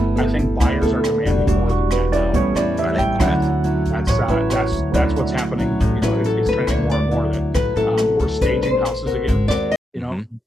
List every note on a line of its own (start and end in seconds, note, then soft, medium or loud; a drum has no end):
0.00 0.56 G1 medium
0.00 0.58 G3 medium
0.00 0.56 A3 soft
0.00 0.56 B3 soft
0.00 0.57 E4 soft
0.00 0.56 B4 medium
0.16 0.59 B3 medium
0.16 0.59 E4 medium
0.16 0.60 A4 medium
0.16 closed hi-hat soft
0.39 kick soft
0.39 closed hi-hat soft
0.60 0.80 D2 medium
0.60 1.44 D3 medium
0.60 0.79 A3 soft
0.60 0.80 B3 soft
0.60 0.80 E4 soft
0.60 kick medium
0.60 cross-stick medium
0.60 closed hi-hat medium
0.81 1.22 D2 medium
0.81 1.21 B3 medium
0.81 1.21 E4 medium
0.81 1.22 A4 medium
0.81 closed hi-hat soft
1.04 cross-stick medium
1.04 closed hi-hat soft
1.25 1.45 F1 medium
1.25 2.09 G3 medium
1.25 2.09 D4 medium
1.25 2.09 F#4 medium
1.25 kick soft
1.25 closed hi-hat soft
1.47 2.30 E1 medium
1.47 2.31 E3 medium
1.47 2.09 G3 soft
1.47 2.09 D4 soft
1.47 1.68 F#4 soft
1.47 kick medium
1.47 closed hi-hat medium
1.69 1.90 F#4 medium
1.69 closed hi-hat soft
1.91 2.12 B4 medium
1.91 cross-stick medium
1.91 closed hi-hat soft
2.12 2.52 G3 medium
2.12 2.52 C#4 medium
2.12 2.52 E4 medium
2.12 2.33 D5 medium
2.12 kick soft
2.12 closed hi-hat soft
2.32 2.54 A1 medium
2.32 3.19 A2 medium
2.32 3.16 G3 soft
2.32 3.16 B3 soft
2.32 3.17 C#4 soft
2.32 2.56 C#5 medium
2.32 kick medium
2.32 closed hi-hat medium
2.55 2.95 E2 medium
2.55 3.17 G3 medium
2.55 3.17 C#4 medium
2.55 3.17 E4 medium
2.55 2.77 D5 medium
2.55 cross-stick medium
2.55 closed hi-hat soft
2.77 2.99 E5 medium
2.77 closed hi-hat soft
2.98 3.19 A1 medium
2.98 3.19 G5 medium
2.98 kick soft
2.98 closed hi-hat soft
3.19 4.03 D2 medium
3.19 4.05 D3 medium
3.19 3.48 F#3 soft
3.19 3.48 F#3 medium
3.19 3.49 C#4 soft
3.19 3.48 C#4 medium
3.19 3.49 E4 medium
3.19 3.82 F#5 medium
3.19 kick medium
3.19 cross-stick medium
3.19 closed hi-hat medium
3.42 closed hi-hat soft
3.64 4.25 F#3 medium
3.64 4.26 C#4 medium
3.64 4.26 E4 medium
3.64 closed hi-hat soft
3.85 kick soft
3.85 closed hi-hat soft
4.07 4.27 A1 medium
4.07 4.92 A2 medium
4.07 4.29 C#5 medium
4.07 kick medium
4.07 cross-stick medium
4.07 closed hi-hat medium
4.28 4.69 A1 medium
4.28 4.91 F#3 medium
4.28 4.91 C#4 medium
4.28 4.91 E4 medium
4.28 4.50 B4 medium
4.28 closed hi-hat soft
4.50 4.91 C#5 medium
4.50 cross-stick medium
4.50 closed hi-hat soft
4.72 4.92 D2 medium
4.72 kick soft
4.72 closed hi-hat soft
4.92 5.77 D2 medium
4.92 5.79 D3 medium
4.92 5.22 F#3 soft
4.92 5.37 F#3 medium
4.92 5.37 C#4 medium
4.92 5.23 E4 soft
4.92 5.37 E4 medium
4.92 5.22 C#5 soft
4.92 5.56 D5 medium
4.92 kick medium
4.92 closed hi-hat medium
5.16 closed hi-hat soft
5.37 cross-stick medium
5.37 closed hi-hat soft
5.58 5.99 F#3 medium
5.58 5.99 C#4 medium
5.58 5.99 E4 medium
5.58 kick soft
5.58 closed hi-hat soft
5.80 6.01 A1 loud
5.80 6.65 A2 medium
5.80 kick medium
5.80 closed hi-hat medium
6.02 6.42 A1 medium
6.02 6.64 F#3 medium
6.02 6.64 C#4 medium
6.02 6.64 E4 medium
6.02 6.26 B4 medium
6.02 cross-stick medium
6.02 closed hi-hat soft
6.24 6.47 A4 medium
6.24 closed hi-hat soft
6.46 6.66 D2 medium
6.46 6.69 B4 medium
6.46 kick soft
6.46 closed hi-hat soft
6.67 7.50 D2 medium
6.67 7.52 D3 medium
6.67 7.07 F#3 soft
6.67 7.07 C#4 soft
6.67 7.08 E4 medium
6.67 6.91 C#5 medium
6.67 kick medium
6.67 cross-stick medium
6.67 closed hi-hat soft
6.89 7.54 D5 medium
6.89 closed hi-hat soft
7.11 7.73 F#3 medium
7.11 7.73 E4 medium
7.11 closed hi-hat soft
7.33 kick soft
7.33 closed hi-hat soft
7.54 7.74 A1 medium
7.54 8.39 A2 medium
7.54 7.77 B4 medium
7.54 kick medium
7.54 cross-stick medium
7.54 closed hi-hat medium
7.76 8.16 A1 medium
7.76 8.38 F#3 medium
7.76 8.38 C#4 medium
7.76 8.38 E4 medium
7.76 8.18 A4 medium
7.76 closed hi-hat soft
7.98 cross-stick medium
7.98 closed hi-hat soft
8.20 8.40 D2 medium
8.20 8.40 A4 medium
8.20 kick soft
8.20 closed hi-hat soft
8.41 9.24 A1 medium
8.41 9.26 A2 medium
8.41 8.85 G3 soft
8.41 8.85 C4 medium
8.41 8.85 D4 medium
8.41 8.62 B4 medium
8.41 kick medium
8.41 closed hi-hat medium
8.63 9.46 C5 medium
8.63 closed hi-hat soft
8.85 cross-stick medium
8.85 closed hi-hat soft
9.06 9.46 C4 medium
9.06 9.46 F#4 medium
9.06 9.46 A#4 medium
9.06 kick soft
9.06 closed hi-hat soft
9.27 9.48 G#1 medium
9.27 9.76 G#3 medium
9.27 kick medium
9.27 closed hi-hat medium
9.48 9.76 D#2 medium
9.48 9.76 C4 medium
9.48 9.76 F#4 medium
9.48 9.76 A#4 medium
9.48 9.71 D5 medium
9.48 cross-stick medium
9.48 closed hi-hat soft
9.71 9.76 D#5 medium
9.71 closed hi-hat soft